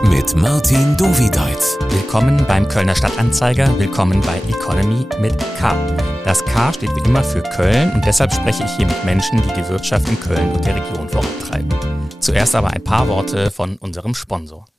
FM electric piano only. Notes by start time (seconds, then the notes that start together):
Already playing: F3 C4 D4 A4
1.04 F3 C4 D4 A4
3.66 F3 C4 D4 A4
5.69 F3 C4 D4 A4
8.32 F3 C4 D4 A4
10.36 F3 C4 D4 A4
12.98 F3 C4 D4 A4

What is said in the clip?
Mit Martin Dovideit. Willkommen beim Kölner Stadtanzeiger. Willkommen bei Economy mit K. Das K steht wie immer für Köln und deshalb spreche ich hier mit Menschen, die die Wirtschaft in Köln und der Region vorantreiben. Zuerst aber ein paar Worte von unserem Sponsor.